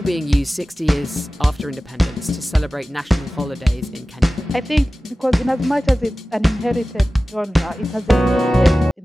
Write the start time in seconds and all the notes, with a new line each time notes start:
0.05 closed hi-hat, muted conga, high conga, low conga
0.21 closed hi-hat
0.33 kick, closed hi-hat
0.48 closed hi-hat
0.60 closed hi-hat, muted conga
0.76 closed hi-hat
0.88 kick, snare, clap, muted conga
1.04 closed hi-hat, high conga
1.16 closed hi-hat, muted conga, low conga
1.33 closed hi-hat
1.43 kick, closed hi-hat, muted conga
1.60 closed hi-hat, high conga
1.72 closed hi-hat, muted conga
1.88 closed hi-hat
2.00 kick, snare, clap, muted conga
2.16 closed hi-hat, high conga
2.29 closed hi-hat, muted conga, high conga, low conga
2.43 closed hi-hat
2.55 kick, closed hi-hat
2.71 closed hi-hat
2.82 closed hi-hat
2.99 closed hi-hat
3.11 kick, snare, clap
3.27 closed hi-hat, high conga
3.39 closed hi-hat, muted conga, low conga
3.55 closed hi-hat
3.66 kick, closed hi-hat, muted conga
3.82 closed hi-hat, high conga
3.94 closed hi-hat, muted conga
4.11 closed hi-hat
4.22 kick, snare, clap, muted conga
4.38 closed hi-hat, high conga
4.50 closed hi-hat, muted conga, high conga, low conga
4.65 closed hi-hat
4.76 kick, closed hi-hat, muted conga
4.93 closed hi-hat
5.05 closed hi-hat, muted conga
5.21 closed hi-hat
5.32 kick, snare, clap, muted conga
5.47 closed hi-hat, high conga
5.60 snare, open hi-hat, low conga
5.77 closed hi-hat
5.89 kick, closed hi-hat
6.03 closed hi-hat, high conga
6.17 closed hi-hat
6.32 closed hi-hat
6.44 kick, snare, clap
6.59 closed hi-hat, high conga
6.71 open hi-hat, muted conga, high conga, low conga
6.88 closed hi-hat
6.98 kick, closed hi-hat, muted conga
7.15 kick, closed hi-hat
7.28 closed hi-hat
7.44 closed hi-hat
7.55 kick, snare, clap
7.70 closed hi-hat, high conga
7.83 open hi-hat, muted conga, low conga
7.99 closed hi-hat
8.09 B1 B2 D#3 F#3 B3 C#4 D#4 F4 F#4 A#4 C#5, kick, closed hi-hat, muted conga
8.26 closed hi-hat, high conga
8.39 closed hi-hat
8.54 B1, closed hi-hat
8.66 D#2, kick, snare, clap, muted conga
8.81 closed hi-hat, high conga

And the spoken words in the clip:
being used 60 years after independence to celebrate national holidays in Kenya? I think because, in as much as it's an inherited genre, it has existed in